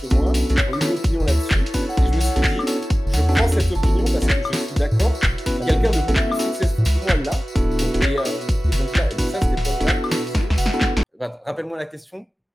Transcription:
Already playing: F#4 B4 E5
0.04 tambourine
0.10 B1 B3 C#4 D4 E4 F#4 A4, kick, closed hi-hat, tambourine
0.26 tambourine
0.34 open hi-hat, tambourine
0.42 A4
0.49 B1 B3 C#4 D4 F#4 A4, closed hi-hat, tambourine
0.58 C#5, kick, clap, closed hi-hat, tambourine
0.73 C#5, tambourine, high woodblock
0.81 B3 C#4 D4 F#4 A4, snare, open hi-hat, tambourine
0.96 closed hi-hat, tambourine
1.04 kick, closed hi-hat, tambourine
1.20 F#1, tambourine
1.28 D2, snare, open hi-hat, tambourine
1.43 tambourine
1.51 F#1, kick, clap, closed hi-hat, tambourine
1.66 closed hi-hat, tambourine
1.74 B3 C#4 D4 F#4 B4, kick, open hi-hat, tambourine
1.89 F#5, tambourine
1.97 B1 B3 C#4 D4 F#4 A4 F#5, kick, closed hi-hat, tambourine
2.13 open hi-hat, tambourine
2.20 F#5, open hi-hat, tambourine
2.36 B1 B3 C#4 D4 F#4 A4 F#5, closed hi-hat, tambourine
2.44 kick, clap, closed hi-hat, tambourine
2.59 tambourine, high woodblock
2.67 B3 C#4 D4 F#4 A4, open hi-hat, tambourine
2.82 closed hi-hat, tambourine
2.90 kick, closed hi-hat, tambourine
3.06 F#1, tambourine
3.13 E2 F#5, snare, open hi-hat, tambourine
3.29 B3 C#4 D4 F#4 A4 F#5, tambourine
3.37 kick, clap, closed hi-hat, tambourine
3.52 B3 C#4 D4 F#4 A4, closed hi-hat, tambourine
3.60 kick, open hi-hat, tambourine
3.75 F#1 A5, tambourine
3.83 A1 B3 C#4 E4 F#4 A4, kick, closed hi-hat, tambourine
3.99 tambourine
4.03 E5, open hi-hat, tambourine
4.22 A1 B3 C#4 E4 F#4 A4 B4, closed hi-hat, tambourine
4.30 C#5, kick, clap, closed hi-hat, tambourine
4.45 tambourine, high woodblock
4.53 B3 C#4 E4 F#4 A4, snare, open hi-hat, tambourine
4.68 closed hi-hat, tambourine
4.76 kick, closed hi-hat, tambourine
4.91 A2, tambourine
5.00 C#2, snare, open hi-hat, tambourine
5.15 tambourine
5.23 E1, kick, clap, closed hi-hat, tambourine
5.38 closed hi-hat, tambourine
5.46 B3 C#4 E4 F#4 B4, kick, open hi-hat, tambourine
5.62 F#5, tambourine
5.69 A1 B3 C#4 E4 F#4 A4 F#5, kick, closed hi-hat, tambourine
5.85 open hi-hat, tambourine
5.93 F#5, open hi-hat, tambourine
6.08 A1 B3 C#4 E4 F#4 A4, closed hi-hat, tambourine
6.16 E5, kick, clap, closed hi-hat, tambourine
6.32 tambourine, high woodblock
6.39 B3 C#4 E4 F#4 A4, open hi-hat, tambourine
6.54 closed hi-hat, tambourine
6.62 kick, closed hi-hat, tambourine
6.78 A2, tambourine
6.85 C#2, snare, open hi-hat, tambourine
7.02 tambourine
7.09 E1, kick, clap, closed hi-hat, tambourine
7.25 closed hi-hat, tambourine
7.32 kick, open hi-hat, tambourine
7.48 tambourine
7.55 D1 B3 D4 E4 F#4 A4, kick, closed hi-hat, tambourine
7.71 tambourine
7.79 open hi-hat, tambourine
7.94 D1 B3 D4 E4 F#4 A4, closed hi-hat, tambourine
8.02 C#5, kick, clap, closed hi-hat, tambourine
8.18 C#5, tambourine, high woodblock
8.25 B3 D4 E4 F#4 A4, open hi-hat, tambourine
8.41 closed hi-hat, tambourine
8.49 kick, closed hi-hat, tambourine
8.64 D2, tambourine
8.72 F#1, snare, open hi-hat, tambourine
8.88 tambourine
8.95 A1, kick, clap, closed hi-hat, tambourine
9.11 closed hi-hat, tambourine
9.18 B3 D4 E4 F#4 B4, kick, open hi-hat, tambourine
9.34 F#5, tambourine
9.41 D1 B3 D4 E4 F#4 A4 F#5, kick, closed hi-hat, tambourine
9.57 snare, open hi-hat, tambourine
9.65 F#5, open hi-hat, tambourine
9.80 D1 B3 D4 E4 F#4 A4 F#5, closed hi-hat, tambourine
9.88 kick, clap, closed hi-hat, tambourine
10.04 tambourine, high woodblock
10.11 B3 D4 E4 F#4 A4, snare, open hi-hat, tambourine
10.27 closed hi-hat, tambourine
10.35 kick, snare, closed hi-hat, tambourine
10.50 D2, snare, tambourine
10.58 F#1 F#5, open hi-hat, tambourine
10.66 snare
10.73 B3 D4 E4 F#4 A4 F#5, tambourine
10.81 kick, snare, clap, closed hi-hat, tambourine
10.96 A1 B3 D4 E4 F#4 A4, snare, closed hi-hat, tambourine

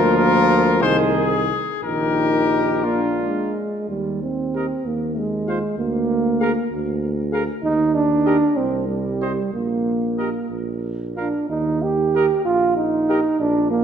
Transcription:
Already playing: D2 F3 A#3 F4 A#4
0.17 A#4
0.81 C2 D#3 D#4 G#4 C5
1.15 G#4
1.82 A#1 D#3 D#4 G4 A#4
2.84 A#3 D4 F4
3.19 G#3
3.89 D#2 G3
4.23 C4
4.55 G4 A#4 D#5
4.85 D#2 A#3
5.17 G#3
5.47 F4 C5 F5
5.77 D2 A#3
6.40 G#4 A#4 F5
6.71 D2
7.32 G#4 A#4 F5
7.63 D#2 D#4
7.94 D4
8.26 G4 A#4 D#5
8.57 C2 C4
8.88 G3
9.22 G4 C5 D#5
9.53 A#1 A#3
10.18 G4 A#4 D#5
10.51 A#1
11.17 D4 F4 A#4 F5
11.49 D#2 D#4
11.83 G4
12.15 G4 A#4 D#5
12.45 A#1 F4
12.77 D#4
13.09 G4 A#4 D#5
13.40 A#1 D4
13.71 A#3

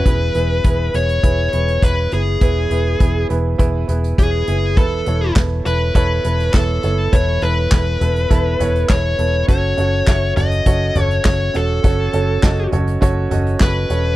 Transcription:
Already playing: B4
0.05 E1 E3 B3 E4 G#4 B4, kick, closed hi-hat
0.34 E1 B3 E4 G#4 B4, closed hi-hat
0.64 E1 B3 E4 G#4 B4, kick, closed hi-hat
0.93 E1 B3 E4 G#4 B4 C#5, closed hi-hat
1.09 closed hi-hat
1.23 E1 B3 E4 G#4 B4, kick, closed hi-hat
1.52 E1 B3 E4 G#4 B4, closed hi-hat
1.68 closed hi-hat
1.82 E1 B3 E4 G#4 B4 C#5, kick, closed hi-hat
2.12 F#1 B3 E4 G#4 B4, closed hi-hat
2.41 E1 E3 B3 E4 G#4 B4, kick, closed hi-hat
2.70 E1 B3 E4 G#4 B4, closed hi-hat
2.99 E1 B3 E4 G#4 B4, kick, closed hi-hat
3.29 E1 B3 E4 G#4 B4, closed hi-hat
3.58 E1 B3 E4 G#4 B4, kick, closed hi-hat
3.88 E1 B3 E4 G#4 B4, closed hi-hat
4.04 closed hi-hat
4.17 E1 B3 E4 G#4 C#5, kick, closed hi-hat
4.47 F#1 B3 E4 G#4 B4, closed hi-hat
4.77 E1 E3 B3 E4 A4 B4, kick, closed hi-hat
5.06 E1 B3 E4 A4 C#5, closed hi-hat
5.35 E1 B3 E4 A4 B4, kick, snare, clap, closed hi-hat
5.65 E1 B3 E4 A4 B4, closed hi-hat
5.94 E1 B3 E4 A4 B4 C#5, kick, closed hi-hat
6.24 E1 B3 E4 A4 B4, closed hi-hat
6.40 closed hi-hat
6.53 E1 B3 E4 A4 B4, kick, snare, clap, closed hi-hat
6.83 F#1 B3 E4 A4 C#5, closed hi-hat
7.12 E1 E3 B3 E4 A4 B4 C#5, kick, closed hi-hat
7.42 E1 B3 E4 A4 B4, closed hi-hat
7.71 E1 B3 E4 A4 B4, kick, snare, clap, closed hi-hat
8.00 E1 B3 E4 A4 B4, closed hi-hat, floor tom
8.16 closed hi-hat
8.30 E1 B3 E4 A4 B4, kick, closed hi-hat
8.59 E1 B3 E4 A4 C#5, closed hi-hat, floor tom
8.76 closed hi-hat
8.89 E1 B3 E4 A4 B4 C#5, kick, snare, clap, closed hi-hat
9.18 E1 B3 E4 A4 B4, closed hi-hat
9.47 F#1 C#4 F#4 A4 C#5, kick, closed hi-hat
9.77 F#1 C#4 F#4 A4 C#5, closed hi-hat
10.07 F#1 C#4 F#4 A4 E5, kick, snare, clap, closed hi-hat
10.36 F#1 C#4 F#4 A4 C#5 D#5, closed hi-hat, floor tom
10.52 closed hi-hat
10.66 F#1 C#4 F#4 A4 C#5, kick, closed hi-hat
10.95 F#1 C#4 F#4 A4 C#5, closed hi-hat, floor tom
11.02 C#5
11.11 closed hi-hat
11.24 F#1 C#4 F#4 A4 C#5, kick, snare, clap, closed hi-hat
11.54 E1 C#4 F#4 A4 C#5, closed hi-hat
11.83 F#1 C#4 F#4 A4 C#5, kick, closed hi-hat
12.13 F#1 C#4 F#4 A4 C#5, closed hi-hat
12.42 F#1 C#4 F#4 A4 D#5, kick, snare, clap, closed hi-hat
12.72 F#1 C#4 F#4 A4 C#5, closed hi-hat, floor tom
12.87 closed hi-hat
13.01 F#1 C#4 F#4 A4 C#5, kick, closed hi-hat
13.31 F#1 C#4 F#4 A4 D#5, closed hi-hat, floor tom
13.47 closed hi-hat
13.60 F#1 C#4 F#4 A4 B4 C#5, kick, snare, clap, closed hi-hat
13.89 E1 C#4 F#4 A4 C#5, closed hi-hat

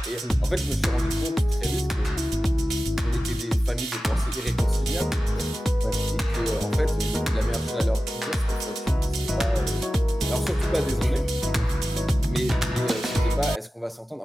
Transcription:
0.04 open hi-hat, cabasa
0.18 closed hi-hat, cabasa
0.30 C#2, kick, closed hi-hat, cabasa
0.44 closed hi-hat, cabasa
0.57 open hi-hat, cabasa
0.71 G#1, closed hi-hat, cabasa
0.83 E4, kick, clap, closed hi-hat, cabasa
0.98 C#2, closed hi-hat, cabasa
1.11 G#1, open hi-hat, cabasa
1.25 closed hi-hat, cabasa
1.37 G#4, kick, closed hi-hat, cabasa
1.52 closed hi-hat, cabasa
1.63 C#2 F#4, open hi-hat, cabasa
1.78 closed hi-hat, cabasa
1.91 kick, clap, closed hi-hat, cabasa
2.05 clap, closed hi-hat, cabasa
2.17 E4, open hi-hat, cabasa
2.32 G#1, closed hi-hat, cabasa
2.44 C#2, kick, closed hi-hat, cabasa
2.58 closed hi-hat, cabasa
2.70 open hi-hat, cabasa
2.86 G#1, closed hi-hat, cabasa
2.98 kick, clap, closed hi-hat, cabasa
3.12 C#2, closed hi-hat, cabasa
3.25 G#1, open hi-hat, cabasa
3.39 closed hi-hat, cabasa
3.51 kick, closed hi-hat, cabasa
3.66 closed hi-hat, cabasa
3.78 open hi-hat, cabasa
3.93 clap, closed hi-hat, cabasa
4.05 kick, clap, closed hi-hat, cabasa
4.19 closed hi-hat, cabasa
4.32 muted fingered electric bass stroke, open hi-hat, cabasa
4.47 B1, closed hi-hat, cabasa
4.58 G#1 G#3 B3 F#4 G#4 A#4, kick, closed hi-hat, cabasa
4.73 closed hi-hat, cabasa
4.86 open hi-hat, cabasa
4.99 D#2 G#3 B3 F#4 A#4, closed hi-hat, cabasa
5.12 kick, clap, closed hi-hat, cabasa
5.27 G#1, closed hi-hat, cabasa
5.39 D#2, open hi-hat, cabasa
5.53 G#3 B3 F#4 B4, closed hi-hat, cabasa
5.65 B4, kick, closed hi-hat, cabasa
5.81 closed hi-hat, cabasa
5.92 G#1 G#3 B3 F#4 A#4, open hi-hat, cabasa
6.08 closed hi-hat, cabasa
6.19 A#4, kick, clap, closed hi-hat, cabasa
6.33 G#3 B3 F#4 A#4, clap, closed hi-hat, cabasa
6.46 G#4, open hi-hat, cabasa
6.61 G#2, closed hi-hat, cabasa
6.72 G#1 G#3 B3 F#4 A#4, kick, closed hi-hat, cabasa
6.87 closed hi-hat, cabasa
7.00 open hi-hat, cabasa
7.14 D#2 G#3 B3 F#4 A#4, closed hi-hat, cabasa
7.26 kick, clap, closed hi-hat, cabasa
7.41 G#1, closed hi-hat, cabasa
7.53 D#2, open hi-hat, cabasa
7.67 G#3 B3 F#4 B4, closed hi-hat, cabasa
7.80 kick, closed hi-hat, cabasa
7.95 closed hi-hat, cabasa
8.07 G#3 B3 F#4 A#4, open hi-hat, cabasa
8.22 clap, closed hi-hat, cabasa
8.33 kick, clap, closed hi-hat, cabasa
8.48 G#3 B3 F#4 A#4, closed hi-hat, cabasa
8.60 open hi-hat, cabasa
8.76 closed hi-hat, cabasa
8.86 C#2 F#3 D#4 E4 F#4 B4, kick, closed hi-hat, cabasa
9.02 closed hi-hat, cabasa
9.14 open hi-hat, cabasa
9.28 G#1 F#3 D#4 E4 B4, closed hi-hat, cabasa
9.41 kick, clap, closed hi-hat, cabasa
9.55 C#2, closed hi-hat, cabasa
9.67 G#1, open hi-hat, cabasa
9.81 F#3 D#4 E4 C#5, closed hi-hat, cabasa
9.94 A#4, kick, closed hi-hat, cabasa
10.08 closed hi-hat, cabasa
10.21 C#2 F#3 D#4 E4 G#4 B4, open hi-hat, cabasa
10.36 closed hi-hat, cabasa
10.47 kick, clap, closed hi-hat, cabasa
10.62 F#3 D#4 E4 B4, clap, closed hi-hat, cabasa
10.75 open hi-hat, cabasa
10.89 G#1, closed hi-hat, cabasa
11.01 C#2 F#3 D#4 E4 B4, kick, closed hi-hat, cabasa
11.16 closed hi-hat, cabasa
11.28 open hi-hat, cabasa
11.42 G#1 F#3 D#4 E4 B4, closed hi-hat, cabasa
11.54 kick, clap, closed hi-hat, cabasa
11.69 C#2, closed hi-hat, cabasa
11.82 G#1, open hi-hat, cabasa
11.95 F#3 D#4 E4 C#5, closed hi-hat, cabasa
12.09 C#2, kick, closed hi-hat, high tom, cabasa
12.23 closed hi-hat, high tom, cabasa
12.36 open hi-hat, high tom, cabasa
12.49 F#3 D#4 E4 B4, kick, clap, closed hi-hat, mid tom, cabasa
12.61 clap, closed hi-hat, mid tom, cabasa
12.76 F#3 D#4 E4 B4, closed hi-hat, mid tom, cabasa
12.89 snare, open hi-hat, cabasa
13.03 F#3 D#4 E4 B4, snare, closed hi-hat, cabasa
13.15 G#1 G#3 B3 D#4 F#4 A#4 B4 D#5, kick, closed hi-hat, tambourine, cabasa
13.30 closed hi-hat, cabasa
13.42 muted clean electric guitar stroke, open hi-hat, tambourine, cabasa

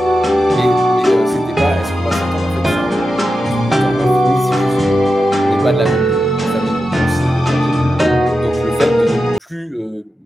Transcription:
Already playing: E2 E3 F#4 G4 A4 D5 F#5 A5 D6
0.23 A3 D4 G4, kick, cross-stick, closed hi-hat
0.50 B1 B2 F#4, kick, closed hi-hat
0.77 closed hi-hat
1.04 A3 D4 E4 G4, cross-stick, closed hi-hat
1.30 E2 D#4, kick, closed hi-hat
1.56 F2 D#3 G#3 C4 G#4 F5 C6 D#6, kick, closed hi-hat
1.83 F2, closed hi-hat
2.10 D#3 G#3 C4, cross-stick, closed hi-hat
2.38 kick, closed hi-hat
2.64 A#1 A#2 G#3 C4 D4 F4 A#4 G#5 C6 D6, kick, closed hi-hat
2.91 G#3 C4 D4, closed hi-hat
3.17 G#3 C4 D4, cross-stick, closed hi-hat
3.45 A#1, kick, closed hi-hat
3.71 C2 C3 E3 B3 D4 E4 G4 E5 C6, kick, cross-stick, closed hi-hat
3.99 C2 F#4 F#5, closed hi-hat
4.25 closed hi-hat
4.51 E3 B3 D4, kick, cross-stick, closed hi-hat
4.56 G4
4.78 G2, kick, closed hi-hat
4.82 G4
5.06 closed hi-hat
5.32 E3 B3 D4, cross-stick, closed hi-hat
5.59 C2 A4, kick, closed hi-hat
5.85 F#1 F#2 E3 A3 C#4 F#4 A4 F#5 C#6 E6, kick, closed hi-hat
6.12 F#1, closed hi-hat
6.39 E3 A3 C#4, cross-stick, closed hi-hat
6.65 kick, closed hi-hat
6.92 F1 F2 D#3 A3 D4 F4 A4 G5 D6 D#6, kick, closed hi-hat
7.19 closed hi-hat
7.46 D#3 A3 D4, cross-stick, closed hi-hat
7.73 F1, kick, closed hi-hat
7.99 E1 E3 A#3 D#4 F#4 G#4 F#5 A#5 D#6, kick, cross-stick, closed hi-hat
8.26 E1 G#4, closed hi-hat
8.53 closed hi-hat
8.80 A#3 D#4 G#4 A#4, kick, cross-stick, closed hi-hat
9.06 B1 B2 G#4, kick, closed hi-hat
9.34 closed hi-hat

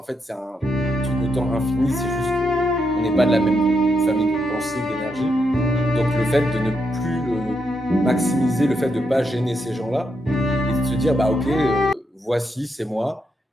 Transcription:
0.62 C2 D4
1.06 C4
1.95 F4
2.77 D#4
3.14 G3 C4
4.34 D4
5.14 C4
5.53 B1 D4
6.74 B3
7.90 F3 G3 D4
10.26 C2 D4
10.69 C4
11.52 G4

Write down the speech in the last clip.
En fait, c'est un, truc autant infini, c'est juste que on n'est pas de la même famille de pensée, d'énergie. Donc le fait de ne plus euh, maximiser le fait de ne pas gêner ces gens-là et de se dire bah ok euh, voici c'est moi